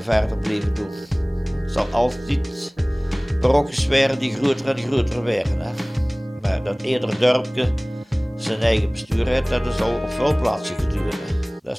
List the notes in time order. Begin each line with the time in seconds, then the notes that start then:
0.12 G#1 F3 D#4 G4 G#4 A#4, kick, closed hi-hat
0.45 snare, closed hi-hat
0.61 kick, closed hi-hat
0.76 closed hi-hat
1.11 F1 F3 D#4 G4 G#4 A#4, kick, closed hi-hat
1.43 F3 D#4 G4 G#4 A#4, closed hi-hat
1.78 snare, closed hi-hat
2.11 closed hi-hat
2.31 kick
2.45 closed hi-hat
2.77 F1 F3 D#4 G4 G#4 A#4, kick, closed hi-hat
3.11 snare, closed hi-hat
3.28 kick, closed hi-hat
3.43 kick, closed hi-hat
3.78 A#2 G#3 C#4 D#4 C5, kick, closed hi-hat
4.10 A#2 G#3 C#4 D#4 C5, closed hi-hat
4.44 snare, closed hi-hat
4.78 closed hi-hat
4.97 kick
5.11 closed hi-hat
5.45 A#2 G#3 C#4 D#4 C5, kick, closed hi-hat
5.78 snare, closed hi-hat
5.95 kick, closed hi-hat
6.10 closed hi-hat
6.45 A#2 G#3 C#4 D#4 C5, kick, closed hi-hat
6.78 A#2 G#3 C#4 D#4 C5, closed hi-hat
7.11 snare, closed hi-hat
7.45 closed hi-hat
7.64 kick
7.78 closed hi-hat
8.11 A#2 G#3 C#4 D#4 C5, kick, closed hi-hat
8.45 snare, closed hi-hat
8.62 kick, closed hi-hat
8.76 kick, closed hi-hat
9.10 F1 F3 D#4 G4 G#4 A#4, kick, closed hi-hat, shaker
9.30 C4 C5
9.44 F3 G#3 D#4 G4 G#4 A#4, closed hi-hat, shaker
9.78 A#3 A#4, snare, closed hi-hat, shaker
10.11 G#3 G#4, closed hi-hat, shaker
10.30 kick, shaker
10.45 closed hi-hat, shaker
10.64 G#3 G#4
10.78 G#1 F3 D#4 G4 G#4 A#4, kick, closed hi-hat, shaker
10.96 C4 C5, shaker
11.12 snare, closed hi-hat, shaker
11.28 kick, closed hi-hat
11.43 closed hi-hat, shaker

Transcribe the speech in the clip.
verder blijven doen. Hm? Het zal altijd parochies werden die groter en groter werden. Hè. Maar dat ieder dorpje zijn eigen bestuur heeft, dat is al op veel plaatsen geduurd. Hè. Dat